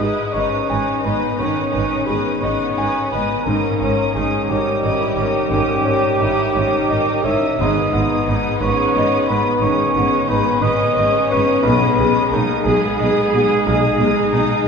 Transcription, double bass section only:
0.35 0.43 G#1 soft
0.71 0.79 G#1 soft
1.05 1.13 G#1 soft
1.41 1.49 G#1 soft
1.76 1.84 G#1 soft
2.11 2.19 G#1 soft
2.45 2.53 G#1 soft
2.79 2.87 G#1 soft
3.13 3.21 G#1 soft
3.47 3.55 G#1 soft
3.81 3.89 G#1 soft
4.16 4.24 G#1 soft
4.50 4.58 G#1 soft
4.84 4.92 G#1 soft
5.17 5.25 G#1 soft
5.51 5.59 G#1 soft
5.86 5.94 G#1 soft
6.21 6.29 G#1 soft
6.57 6.65 G#1 soft
6.91 6.99 G#1 soft
7.24 7.32 G#1 soft
7.59 7.67 G#1 medium
7.95 8.03 G#1 medium
8.28 8.36 G#1 soft
8.62 8.70 G#1 medium
8.97 9.05 G#1 soft
9.29 9.37 G#1 soft
9.62 9.70 G#1 medium
9.96 10.04 G#1 soft
10.30 10.38 G#1 soft
10.63 10.71 G#1 medium
10.98 11.06 G#1 soft
11.34 11.42 G#1 soft
11.66 11.74 B1 medium
12.00 12.08 B1 medium
12.33 12.41 B1 medium
12.66 12.74 B1 medium
13.00 13.08 B1 medium
13.34 13.42 B1 soft
13.67 13.75 B1 medium
13.99 14.07 B1 medium
14.32 14.40 B1 medium

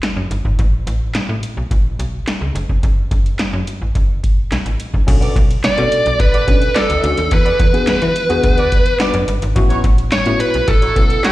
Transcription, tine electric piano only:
5.07 5.37 C#4 medium
5.07 5.37 D4 medium
5.07 5.37 F#4 medium
5.07 5.37 A4 loud
5.77 6.07 C#4 medium
5.77 6.07 D4 medium
5.77 6.07 F#4 medium
5.77 6.07 A4 medium
6.47 6.71 C#4 medium
6.47 6.71 D4 medium
6.47 6.71 F#4 medium
6.47 6.71 A4 medium
7.03 7.31 C#4 medium
7.03 7.31 D4 medium
7.03 7.32 F#4 medium
7.03 7.32 A4 loud
7.73 7.97 B3 medium
7.73 7.97 D4 medium
7.73 7.97 F#4 medium
7.73 7.98 G#4 medium
8.29 8.59 B3 loud
8.29 8.59 D4 medium
8.29 8.60 F#4 medium
8.29 8.60 G#4 loud
8.99 9.23 B3 medium
8.99 9.24 D4 medium
8.99 9.24 F#4 medium
8.99 9.24 B4 medium
9.55 9.85 B3 medium
9.55 9.86 C#4 medium
9.55 9.86 E4 medium
9.55 9.86 F#4 loud
10.26 10.56 B3 medium
10.26 10.56 C#4 medium
10.26 10.56 E4 medium
10.26 10.56 F#4 medium
10.96 11.20 B3 medium
10.96 11.20 C#4 medium
10.96 11.20 E4 medium
10.96 11.20 A4 medium

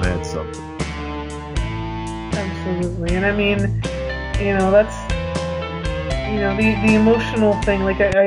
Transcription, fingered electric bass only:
0.00 0.76 D#2 medium
0.80 1.52 D2 medium
1.57 2.28 A1 medium
2.31 2.78 E2 medium
2.82 3.06 A1 medium
3.09 3.54 A1 medium
3.57 3.81 A1 medium
3.84 4.30 C2 medium
4.35 5.06 A1 medium
5.10 5.81 E2 medium
5.85 6.09 D#2 medium
6.11 6.57 C2 medium
6.61 7.58 A1 medium
7.63 8.09 C2 medium

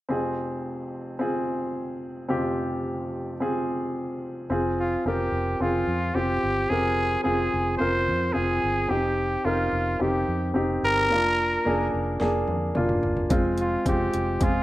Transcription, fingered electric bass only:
4.50 4.95 F1 medium
5.05 5.28 F1 medium
5.32 5.55 F1 medium
5.60 5.83 F1 medium
5.87 6.10 F2 medium
6.15 6.38 F1 medium
6.43 6.66 G1 medium
6.71 7.16 F1 medium
7.26 7.48 F1 medium
7.54 7.76 F1 medium
7.81 8.09 F1 medium
8.08 8.31 F2 medium
8.36 8.58 F1 medium
8.64 8.86 G1 medium
8.90 9.36 F1 medium
9.45 9.68 F1 medium
9.73 9.95 F1 medium
10.01 10.23 F1 medium
10.28 10.51 F2 medium
10.55 10.78 F1 medium
10.83 11.11 G1 medium
11.11 11.56 F1 medium
11.66 11.89 F1 medium
11.94 12.16 F1 medium
12.21 12.43 F1 medium
12.48 12.71 F2 medium
12.77 12.99 F1 medium
13.04 13.27 G1 medium
13.30 13.76 F1 medium
13.86 14.09 F1 medium
14.14 14.37 F1 medium
14.41 14.62 F1 medium

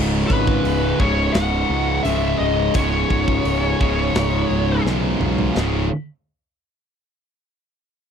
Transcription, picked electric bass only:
0.00 0.23 C#1 medium
0.30 0.59 G#1 medium
0.64 0.93 C#1 medium
1.00 1.28 C#1 medium
1.35 1.63 C#1 medium
1.70 1.99 C#2 medium
2.05 2.34 C#1 medium
2.40 2.69 C#1 medium
2.75 3.04 C#1 loud
3.11 3.39 C#1 medium
3.45 3.74 C#1 medium
3.81 4.09 C#1 medium
4.14 4.44 C#1 medium
4.51 4.79 C#1 medium
4.85 5.14 B1 medium
5.20 5.49 B1 medium
5.57 5.89 C#1 medium

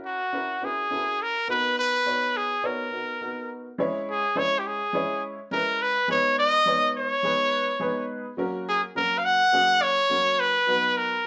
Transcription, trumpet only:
0.06 0.66 F#4 medium
0.65 1.24 G#4 medium
1.22 1.50 A#4 loud
1.51 1.77 B4 loud
1.79 2.38 B4 loud
2.37 2.67 G#4 medium
2.66 3.51 A#4 medium
4.11 4.40 G#4 medium
4.39 4.60 C#5 loud
4.59 4.68 G4 medium
4.67 5.24 G#4 medium
5.53 5.84 A#4 loud
5.82 6.10 B4 loud
6.11 6.37 C#5 loud
6.39 6.92 D#5 loud
6.98 8.07 C#5 loud
8.69 8.81 G#4 medium
8.97 9.20 A#4 loud
9.18 9.26 F5 medium
9.25 9.84 F#5 loud
9.82 10.41 C#5 loud
10.40 10.99 B4 loud
10.97 11.27 A#4 medium

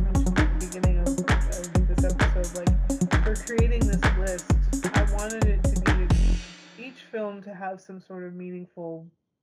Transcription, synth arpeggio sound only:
0.15 0.21 C#4 medium
0.26 0.30 F#3 medium
0.38 0.43 D#4 medium
0.83 0.92 F#3 loud
1.06 1.12 C#4 medium
1.18 1.21 F#3 medium
1.29 1.35 D#4 medium
1.75 1.84 F#3 loud
1.98 2.04 C#4 medium
2.10 2.13 F#3 medium
2.21 2.27 D#4 medium
2.67 2.75 F#3 loud
2.90 2.95 C#4 medium
3.01 3.05 F#3 medium
3.12 3.18 D#4 medium
3.58 3.67 F#3 loud
3.81 3.87 C#4 medium
3.93 3.96 F#3 medium
4.04 4.10 D#4 medium
4.50 4.59 F#3 loud
4.73 4.79 C#4 medium
4.84 4.88 F#3 medium
4.96 5.02 D#4 medium
5.42 5.50 F#3 loud
5.64 5.70 C#4 medium
5.76 5.79 F#3 medium
5.87 5.93 D#4 medium
6.10 6.31 F3 medium

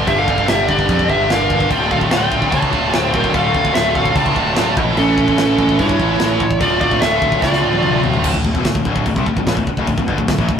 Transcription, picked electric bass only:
0.07 0.26 G1 loud
0.28 0.46 G1 medium
0.49 0.67 G1 medium
0.68 0.87 G1 medium
0.89 1.07 F2 loud
1.09 1.28 G1 medium
1.31 1.49 G1 loud
1.50 1.69 G1 medium
1.70 1.89 D1 medium
1.91 2.10 D1 medium
2.11 2.30 D1 medium
2.32 2.50 D1 medium
2.52 2.71 C#2 medium
2.73 2.91 D1 medium
2.93 3.12 D1 loud
3.14 3.32 D1 medium
3.34 3.53 D1 loud
3.55 3.73 D1 medium
3.75 3.93 D1 medium
3.95 4.14 D1 loud
4.16 4.34 C#2 loud
4.36 4.55 D1 medium
4.57 4.77 D1 loud
4.77 4.95 A1 medium
4.98 5.16 A1 loud
5.18 5.36 A1 medium
5.39 5.57 A1 medium
5.58 5.77 A1 loud
5.79 5.98 G2 loud
6.00 6.18 A1 medium
6.21 6.39 A1 loud
6.40 6.59 A1 loud
6.60 6.79 D1 medium
6.81 7.00 D1 medium
7.02 7.20 D1 loud
7.22 7.40 D1 medium
7.42 7.61 C#2 medium
7.64 7.82 D1 medium
7.84 8.02 D1 loud
8.04 8.22 D1 medium
8.24 8.34 D1 loud
8.35 8.44 D1 medium
8.44 8.54 D1 medium
8.55 8.64 E1 loud
8.65 8.75 D1 medium
8.75 8.85 D1 medium
8.85 9.04 D1 loud
9.06 9.16 D1 medium
9.16 9.26 C2 loud
9.26 9.36 D1 medium
9.37 9.46 D1 medium
9.47 9.56 A1 loud
9.57 9.67 D1 medium
9.67 muted picked electric bass stroke soft
9.78 9.87 D1 medium
9.87 9.97 D1 medium
9.98 10.07 D1 medium
10.08 10.18 G1 loud
10.19 10.28 D1 medium
10.28 10.38 D1 medium
10.38 10.48 A1 medium
10.49 10.59 D1 medium

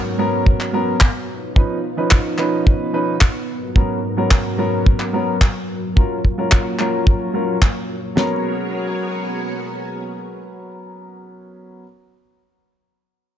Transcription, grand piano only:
0.00 0.15 F#3 medium
0.00 0.15 B3 medium
0.00 0.16 C#4 medium
0.00 0.16 A#4 medium
0.18 0.70 F#3 medium
0.18 0.70 B3 medium
0.18 0.71 C#4 medium
0.18 0.71 A#4 loud
0.73 0.94 F#3 medium
0.73 0.94 B3 medium
0.73 0.94 C#4 medium
0.73 0.95 A#4 loud
1.55 1.77 F3 medium
1.55 1.77 C#4 medium
1.55 1.77 D#4 medium
1.55 1.77 B4 medium
1.97 2.35 F3 medium
1.97 2.35 C#4 medium
1.97 2.36 D#4 medium
1.97 2.36 B4 medium
2.38 2.90 F3 medium
2.38 2.90 C#4 medium
2.38 2.90 D#4 medium
2.38 2.91 B4 loud
2.93 3.14 F3 medium
2.93 3.14 C#4 medium
2.93 3.15 D#4 medium
2.93 3.15 B4 loud
3.75 3.97 F#3 medium
3.75 3.97 B3 medium
3.75 3.97 C#4 medium
3.75 3.97 A#4 medium
4.17 4.55 F#3 medium
4.17 4.55 B3 medium
4.17 4.56 C#4 medium
4.17 4.56 A#4 medium
4.58 5.10 F#3 medium
4.58 5.10 B3 medium
4.58 5.11 C#4 medium
4.58 5.11 A#4 loud
5.13 5.34 F#3 medium
5.13 5.35 B3 medium
5.13 5.35 C#4 medium
5.13 5.35 A#4 medium
5.96 6.17 F#3 medium
5.96 6.17 C#4 medium
5.96 6.17 F4 medium
5.96 6.18 A#4 medium
6.38 6.76 F#3 medium
6.38 6.76 C#4 medium
6.38 6.76 F4 medium
6.38 6.76 A#4 medium
6.79 7.31 F#3 medium
6.79 7.31 C#4 medium
6.79 7.31 F4 medium
6.79 7.31 A#4 loud
7.34 7.55 F#3 medium
7.34 7.55 C#4 medium
7.34 7.55 F4 medium
7.34 7.55 A#4 medium
8.15 11.82 F#3 medium
8.15 11.83 B3 medium
8.15 11.83 C#4 medium
8.15 11.84 A#4 medium

